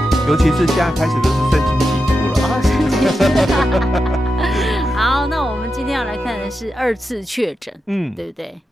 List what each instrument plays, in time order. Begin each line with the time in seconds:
Already playing: upright bass A1, string section B4 B5, flute D#6
0.11 clean electric guitar B3, grand piano D#4 F#4 C#5, kick, snare, closed hi-hat, tambourine
0.39 upright bass B1, grand piano D#4 F#4 B4, kick, closed hi-hat, tambourine
0.55 snare
0.67 clean electric guitar B3 D#4 F#4 B4, grand piano D#4 F#4 A4, flute C#6, snare, closed hi-hat, tambourine
0.96 upright bass A1, grand piano D#4 F#4 B4, flute C6, closed hi-hat, tambourine
1.24 upright bass C2, grand piano G#3 C4 D#4 F#4 C5, string section D#5 D#6, kick, snare, closed hi-hat, tambourine
1.52 grand piano G#3 C4 D#4 F#4 C5, clean electric guitar D#4, kick, closed hi-hat, tambourine
1.66 upright bass C2
1.80 grand piano G#3 C4 D#4 F#4 C5, clean electric guitar D#4 F#4 C5, snare, closed hi-hat, tambourine
2.08 upright bass A1, grand piano G#3 C4 D#4 F#4 C5, clean electric guitar C4, kick, closed hi-hat, tambourine
2.35 grand piano G#3 C4 D#4 F#4 C5, clean electric guitar C4, kick, snare, closed hi-hat, tambourine
2.63 upright bass G#1, grand piano G#3 C4 D#4 F#4 C5, kick, closed hi-hat, tambourine
2.80 snare
2.92 grand piano G#3 C4 D#4 F#4 C5, clean electric guitar D#4 F#4 C5, tambourine
3.07 snare
3.19 upright bass F#1, grand piano G#3 C4 D#4 F#4 C5, clean electric guitar C4, snare, tambourine
3.35 upright bass A1, snare
3.46 upright bass B1, grand piano F#3 B3 D#4, horn section F#3 D#4 B4, clean electric guitar B3 D#4 F#4, string section F#4 D#5 B5, flute B5, snare, tambourine
3.50 grand piano B4, clean electric guitar B4